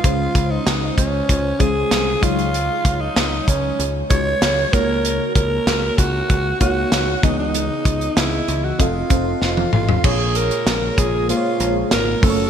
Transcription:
<<
  \new Staff \with { instrumentName = "Alto saxophone" } { \time 4/4 \key bes \minor \tempo 4 = 96 f'8. ees'8. des'4 aes'4 f'8~ | f'8. ees'8. des'8 r8 des''4 bes'8~ | bes'8 bes'4 ges'4 ges'4 dis'16 dis'16~ | dis'4 e'8. ges'16 f'4 f'8 f'8 |
aes'8 bes'4 aes'8 f'4 bes'8 a'8 | }
  \new Staff \with { instrumentName = "FM electric piano" } { \time 4/4 \key bes \minor <aes des' f' c''>4~ <aes des' f' c''>16 r4 r16 <aes des' f' c''>4 <ges aes ees' des''>8~ | <ges aes ees' des''>4 r4. <aes ees' ges' des''>4 <bes ees' ges' des''>8~ | <bes ees' ges' des''>4 r4. <bes ees' ges' des''>4 <e b gis' dis''>8~ | <e b gis' dis''>4 r4 <c' f' a' ees''>8 <c' f' a' c''>4 r8 |
<bes f' aes' des''>4~ <bes f' aes' des''>16 r8. <bes f' aes' c'' des''>4~ <bes f' aes' c'' des''>16 r16 <a des' ges' c'' des''>8 | }
  \new Staff \with { instrumentName = "FM electric piano" } { \clef bass \time 4/4 \key bes \minor des4. r2 des8~ | des4 r2 r8 des8~ | des4 r2 r8 des8~ | des4 r2. |
bes,4. r2 r8 | }
  \new Staff \with { instrumentName = "Ambient pad" } { \clef bass \time 4/4 \key bes \minor r1 | r1 | r1 | r1 |
<des aes bes f'>2.~ <des aes bes f'>8 <des ges a ges'>8 | }
  \new Staff \with { instrumentName = "Picked electric bass" } { \clef bass \time 4/4 \key bes \minor des,8 des,8 des,8 des,8 des,8 des,8 c,8 des,8~ | des,8 des,8 des,8 des,8 des,8 des,8 des,8 des,8~ | des,8 des,8 des,8 des,8 des,8 des,8 des,8 des,8~ | des,8 des,8 des,8 des,8 f,,8 f,,8 f,,8 a,,8 |
bes,,4 bes,,8 bes,,8. r16 bes,,8 aes,,8 ges,,8 | }
  \new DrumStaff \with { instrumentName = "Drums" } \drummode { \time 4/4 <hh bd>8 <hh bd>8 <hh sn>8 <hh bd>8 <hh bd>8 <hh bd>8 <hh sn>8 <hh bd>16 hh16 | hh8 <hh bd>8 <hh sn>8 <hh bd>8 hh8 <hh bd>8 <hh sn>8 <hh bd>8 | hh8 <hh bd>8 <hh sn>8 <hh bd>8 <hh bd>8 <hh bd>8 <hh sn>8 <hh bd>8 | hh8 <hh bd>16 hh16 <hh sn>8 hh8 <hh bd>8 <hh bd>8 sn16 tommh16 toml16 tomfh16 |
<cymc bd>8 hh16 hh16 <hh sn>8 <hh bd>8 hh8 hh8 <hh sn>8 <hho bd>8 | }
>>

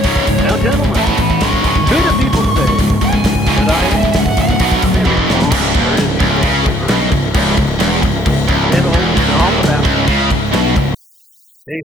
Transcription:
<<
  \new Staff \with { instrumentName = "Lead electric guitar" } { \time 4/4 \key cis \minor \tempo 4 = 132 cis''4. r8 <fis'' b''>8 <fis'' b''>8 <gis'' cis'''>8 <gis'' cis'''>8 | cis'''2 r8 gis''4.~ | gis''8 e''8 fis''8 fis''8 r2 | r1 |
r1 | r1 | }
  \new Staff \with { instrumentName = "Distorted electric guitar" } { \clef bass \time 4/4 \key cis \minor <cis, gis, cis>8 <cis, gis,>16 <cis, gis,>16 <cis, gis,>8 <cis, gis,>16 <cis, gis,>16 <a, e a>8 <a, e>16 <a, e>16 <gis, dis gis>8 <gis, dis gis>16 <gis, dis>16 | <cis, gis, cis>8 <cis, gis,>16 <cis, gis,>16 <cis, gis,>8 <cis, gis,>16 <cis, gis,>16 <cis, gis,>8 <cis, gis,>16 <cis, gis,>16 <cis, gis,>8 <cis, gis, cis>16 <cis, gis,>16 | <cis, gis, cis>8 <cis, gis,>16 <cis, gis,>16 <cis, gis,>8 <cis, gis,>16 <cis, gis,>16 <b, fis b>8 <b, fis>16 <b, fis>16 <e, b, e>8 <e, b, e>16 <e, b,>16 | cis,8 dis,8 cis,8 cis,8 cis8 cis,8 b,8 cis,8 |
cis,8 cis,8 e,8 cis,8 cis,8 cis,8 cis,8 e,8 | cis,8 dis,8 cis,8 cis,8 cis8 cis,8 b,8 cis,8 | }
  \new Staff \with { instrumentName = "Distorted electric guitar" } { \clef bass \time 4/4 \key cis \minor <cis, gis, cis>8 <cis, gis,>16 <cis, gis,>16 <cis, gis,>8 <cis, gis,>16 <cis, gis,>16 <a, e a>8 <a, e>16 <a, e>16 <gis, dis gis>8 <gis, dis gis>16 <gis, dis>16 | <cis, gis, cis>8 <cis, gis,>16 <cis, gis,>16 <cis, gis,>8 <cis, gis,>16 <cis, gis,>16 <cis, gis,>8 <cis, gis,>16 <cis, gis,>16 <cis, gis,>8 <cis, gis, cis>16 <cis, gis,>16 | <cis, gis, cis>8 <cis, gis,>16 <cis, gis,>16 <cis, gis,>8 <cis, gis,>16 <cis, gis,>16 <b, fis b>8 <b, fis>16 <b, fis>16 <e, b, e>8 <e, b, e>16 <e, b,>16 | cis,8 dis,8 cis,8 cis,8 cis8 cis,8 b,8 cis,8 |
cis,8 cis,8 e,8 cis,8 cis,8 cis,8 cis,8 e,8 | cis,8 dis,8 cis,8 cis,8 cis8 cis,8 b,8 cis,8 | }
  \new Staff \with { instrumentName = "Distorted electric guitar" } { \clef bass \time 4/4 \key cis \minor r1 | r1 | r1 | r1 |
r1 | cis,8 dis,8 cis,8 cis,8 cis8 cis,8 b,8 cis,8 | }
  \new Staff \with { instrumentName = "Picked electric bass" } { \clef bass \time 4/4 \key cis \minor cis,,8 cis,,8 cis,,8 gis,,8 a,,8 a,,8 gis,,8 d,,8 | cis,,8 cis,,8 cis,,8 cis,,8 cis,,8 cis,,8 cis,4 | cis,,8 cis,,8 cis,,8 cis,,8 b,,8 d,,8 e,,8 e,,8 | cis,,8 dis,,8 cis,,8 cis,,8 cis,8 cis,,8 b,,8 cis,,8 |
cis,,8 cis,,8 e,,8 cis,,8 cis,,8 cis,,8 cis,,8 e,,8 | cis,,8 dis,,8 cis,,8 cis,,8 cis,8 cis,,8 b,,8 cis,,8 | }
  \new DrumStaff \with { instrumentName = "Drums" } \drummode { \time 4/4 <hho bd>16 bd16 <hho bd>16 bd16 <hho bd sn>16 bd16 <hho bd>16 bd16 <hho bd>16 bd16 <hho bd>16 bd16 <hho bd sn>16 bd16 <hho bd>16 bd16 | <hho bd>16 bd16 <hho bd>16 bd16 <hho bd sn>16 bd16 <hho bd>16 bd16 <hho bd>16 bd16 <hho bd>16 bd16 <hho bd sn>16 bd16 <hho bd>16 bd16 | <hho bd>16 bd16 <hho bd>16 bd16 <hho bd sn>16 bd16 <hho bd>16 bd16 <hho bd>16 bd16 <hho bd>16 bd16 <bd tommh>16 bd16 sn16 sn16 | <cymc bd>8 <cymc bd>8 <cymc sn>8 <cymc bd>8 <cymc bd>8 <cymc bd>8 <cymc sn>8 <cymc bd>8 |
<cymc bd>8 <cymc bd>8 <cymc sn>8 <cymc bd>8 <cymc bd>8 <cymc bd>8 <cymc sn>8 <cymc bd>8 | <cymc bd>8 <cymc bd>8 <cymc sn>8 <cymc bd>8 <cymc bd>8 <cymc bd>8 <cymc sn>8 <cymc bd>8 | }
>>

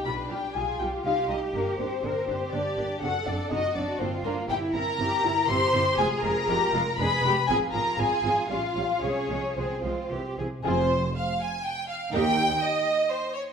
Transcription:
<<
  \new Staff \with { instrumentName = "Violin section" } { \time 3/4 \key g \phrygian \tempo 4 = 121 b''8 g''8 aes''8 g''8 f''8 ees''8 | bes'8 c''4. d''4 | fis''8 d''8 ees''8 d''8 c''8 bes'8 | \key f \minor g''8 bes''4. c'''4 |
aes''8 bes''4. ces'''4 | aes''8 bes''8 aes''4 f''4 | des''4 c''4. r8 | aes'8 r2 r8 |
bes'8 r2 r8 | }
  \new Staff \with { instrumentName = "Violin section" } { \time 3/4 \key g \phrygian b'8 g'8 aes'8 g'8 f'8 ees'8 | bes8 c'4. d'4 | fis'8 d'8 ees'8 d'8 c'8 bes8 | \key f \minor g'8 bes'4. c''4 |
aes'8 bes'4. ces''4 | aes'8 bes'8 aes'4 f'4 | des'4 c'4. r8 | c''4 f''8 aes''8 g''8 f''8 |
g''4 ees''4 c''8 des''8 | }
  \new Staff \with { instrumentName = "Cello section" } { \time 3/4 \key g \phrygian d'4 f'4 g'4~ | g'4 bes'8 g'4. | a'4 fis'4 f'4 | \key f \minor e'4 g'8 e'8 g'4 |
aes'4 g'8 f'8 aes'8 g'8 | f'2. | aes'4 aes'8 f'8 g'8 aes'8 | f,4 r2 |
ees,4 r2 | }
  \new Staff \with { instrumentName = "Viola section" } { \time 3/4 \key g \phrygian <g f'>8 <g f'>8 <g f'>8 <g f'>8 <g ees'>8 <g ees'>8 | <bes d'>8 <bes d'>8 <bes d'>8 <bes d'>8 <bes d'>8 <bes d'>8 | <c' d'>8 <c' d'>8 <c' d'>8 <c' d'>8 <bes d'>8 <bes d'>8 | \key f \minor <c' e'>8 <c' e'>8 <c' e'>8 <c' e'>8 <c' e'>8 <c' e'>8 |
<aes f'>8 <aes f'>8 <aes f'>8 <aes f'>8 <aes d'>8 <aes d'>8 | <f c'>8 <f c'>8 <f c'>8 <f c'>8 <g des'>8 <g des'>8 | <f aes>8 <f aes>8 <f aes>8 <f aes>8 <e c'>8 <e c'>8 | <c' f'>8 r2 r8 |
<ees' g'>8 r2 r8 | }
  \new Staff \with { instrumentName = "Double bass section" } { \clef bass \time 3/4 \key g \phrygian b,,8 b,,8 b,,8 b,,8 c,8 c,8 | g,,8 g,,8 g,,8 g,,8 g,,8 g,,8 | fis,,8 fis,,8 fis,,8 fis,,8 g,,8 g,,8 | \key f \minor g,,8 g,,8 g,,8 g,,8 g,,8 g,,8 |
f,,8 f,,8 f,,8 f,,8 f,,8 f,,8 | aes,,8 aes,,8 aes,,8 aes,,8 bes,,8 bes,,8 | c,8 c,8 c,8 c,8 c,8 c,8 | f,,4 r2 |
ees,4 r2 | }
>>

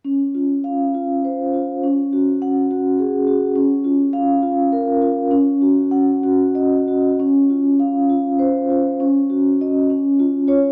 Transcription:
\new Staff \with { instrumentName = "Vibraphone" } { \time 6/8 \key des \major \tempo 4. = 67 << { r4 f''4 r4 | r4 ges''4 r4 | r4 f''4 r4 | r4 ges''4 r4 |
r4 f''4 r4 | r4 ees''8 r4 des''8 | } \\ { des'8 f'4 f'8 c''8 f'8 | des'8 ges'4 ges'8 aes'8 ges'8 | des'8 f'4 f'8 bes'8 f'8 | des'8 ges'4 ges'8 ees''8 ges'8 |
des'8 f'4 f'8 c''8 f'8 | des'8 ges'8 ges'8 des'8 f'8 f'8 | } >> }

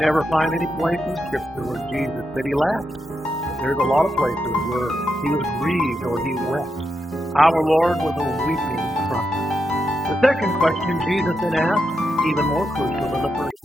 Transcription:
<<
  \new Staff \with { instrumentName = "Grand piano" } { \time 3/4 \key aes \major \tempo 4 = 160 g''8 aes''8 bes''8 g''8 f''8 ees''8 | aes''8 g''4 f''8 ees''4~ | ees''2~ ees''8 bes''8 | aes''8 bes''8 c'''8 des'''8 c'''8 bes''8 |
c'''8 des'''8 ees'''8 c'''8 bes''8 aes''8 | des'''8 c'''4 bes''8 aes''4~ | aes''2~ aes''8 r8 | \key d \dorian f''8 g''8 a''8 b''8 a''8 g''8 |
a''8 b''8 a''8 g''8 b''8 a''8 | g''8 a''8 b''8 c'''8 b''8 a''8 | b''8 a''8 b''8 c'''8 d'''8 c'''8 | b''8 a''8 g''8 f''8 g''8 a''8 | }
  \new Staff \with { instrumentName = "Grand piano" } { \time 3/4 \key aes \major bes,,4 <ees des' g'>4 <ees des' g'>4 | c,4 <ees c' aes'>4 <ees c' aes'>4 | c,4 <ees c' aes'>4 <ees c' aes'>4 | des,4 <f aes aes'>4 <f aes aes'>4 |
ees,4 <ges aes aes'>4 <ges aes aes'>4 | f,4 <f des' aes'>4 <f des' aes'>4 | f,4 <f des' aes'>4 <f des' aes'>4 | \key d \dorian f,4 <d c' a'>4 <d c' a'>4 |
g,4 <d b g'>4 <d b g'>4 | g,4 <f b g'>4 <f b g'>4 | a,4 <e c' e'>4 <e c' e'>4 | d,4 <d c' f'>4 <d c' f'>4 | }
>>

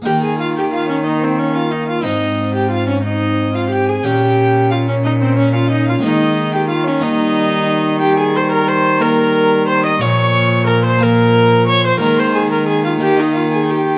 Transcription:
<<
  \new Staff \with { instrumentName = "Violin" } { \time 6/8 \key ees \mixolydian \tempo 4. = 60 g''16 aes''16 f''16 g''16 f''16 des''16 ees''16 c''16 des''16 f''16 ees''16 f''16 | ees''8. g''16 f''16 des''16 ees''8. f''16 g''16 aes''16 | g''4 f''16 des''16 ees''16 c''16 des''16 f''16 ees''16 f''16 | ees''8. g''16 f''16 des''16 ees''4. |
g''16 aes''16 c'''16 bes''16 c'''8 bes''4 c'''16 ees'''16 | des'''4 bes''16 c'''16 bes''4 des'''16 c'''16 | bes''16 c'''16 aes''16 bes''16 aes''16 f''16 g''16 ees''16 f''16 aes''16 g''8 | }
  \new Staff \with { instrumentName = "Viola" } { \time 6/8 \key ees \mixolydian g'16 aes'16 f'16 g'16 f'16 des'16 ees'16 c'16 des'16 f'16 ees'16 f'16 | ees'8. g'16 f'16 des'16 ees'8. f'16 g'16 aes'16 | g'4 f'16 des'16 ees'16 c'16 des'16 f'16 ees'16 f'16 | ees'8. g'16 f'16 des'16 ees'4. |
g'16 aes'16 c''16 bes'16 c''8 bes'4 c''16 ees''16 | des''4 bes'16 c''16 bes'4 des''16 c''16 | bes'16 c''16 aes'16 bes'16 aes'16 f'16 g'16 ees'16 f'16 aes'16 g'8 | }
  \new Staff \with { instrumentName = "Harpsichord" } { \time 6/8 \key ees \mixolydian << { <bes ees'>2. | <aes c' ees'>2. | <bes des'>2. | <aes bes ees'>4. <bes ees'>4.~ |
<bes ees'>4. <bes ees'>4. | <bes f'>4. <bes f'>4. | <aes bes ees'>4. <bes ees'>4. | } \\ { ees2. | aes,2. | bes,2. | ees2.~ |
ees2. | bes,2. | ees2. | } >> }
  \new Staff \with { instrumentName = "Trombone" } { \clef bass \time 6/8 \key ees \mixolydian bes4. bes4. | c'4. c'4. | des'2. | aes4 r8 g4. |
g4. g4. | f4. f4. | aes4. bes4 r8 | }
  \new Staff \with { instrumentName = "Cello" } { \clef bass \time 6/8 \key ees \mixolydian ees2. | aes,2. | bes,2. | ees2.~ |
ees2. | bes,2. | ees2. | }
>>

